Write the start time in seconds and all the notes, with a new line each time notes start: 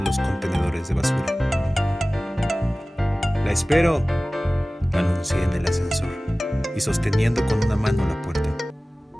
0.06 C2 G5
0.18 C4 E4 G4 A#4 C5
0.42 C4 E4 G4 A#4 C5
0.55 D2 G5
0.91 C2
1.03 C3 C4 E4 G4 A#4 C5
1.28 D5
1.40 C2 C4 E4 G4 A#4 C5
1.52 F1 E5
1.64 F#1
1.76 G1 D4 F4 G4 A#4 D5 F5
2.01 G1 E5
2.13 D4 F4 G4 A#4 D5
2.37 A1 D4 F4 G4 A#4 D5
2.43 F5
2.50 E5
2.62 A#1
2.98 G1 D4 F4 G4 A#4 F5
3.23 G1 F5
3.35 D4 F4 G4 A#4 D5
3.47 E1
3.71 F1 D4 F4 A4 C5 D5 F5
3.96 F1
4.08 D4 F4 A4 C5 D5
4.32 D4 F4 A4 C5 D5
4.45 F1
4.81 F1
4.93 F2 D4 F4 A4 C5 D5
5.30 F1 D4 F4 A4 C5 D5
5.42 D#1
5.55 E1
5.66 F1 C4 E4 F4 A4
5.91 F1 E5
6.03 C4 E4 F4 A4
6.28 A1
6.40 C4 E4 F4 A4 D5
6.52 C2
6.64 C5
6.88 A1 C4 E4 F4 C5
7.13 A1 A4
7.37 C2 C4 E4 G4 A#4
7.50 A4
7.62 C2 A#4
7.86 C2 G4
7.98 C4 E4 G4 A#4
8.35 D2 C4 E4 G4 A4 A#4
8.59 A#4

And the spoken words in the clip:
los contenedores de basura. La espero, anuncié en el ascensor y sosteniendo con una mano la puerta.